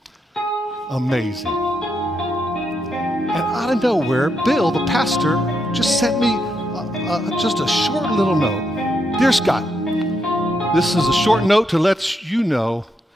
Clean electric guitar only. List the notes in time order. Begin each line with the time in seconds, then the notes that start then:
0.36 G#4
1.09 D#4
1.46 F4
1.82 G#4
2.19 F4
2.56 D#4
2.92 C4
3.29 G#4
4.02 D#4
4.38 F4
4.75 G#4
5.11 F4
5.48 D#4
5.85 C#4
6.21 G#4
6.94 D#4
7.31 F4
7.68 G#4
8.04 F4
8.41 D#4
8.77 C4
9.14 G#4
9.87 D#4
10.24 F4
10.60 G#4
10.97 F4
11.33 D#4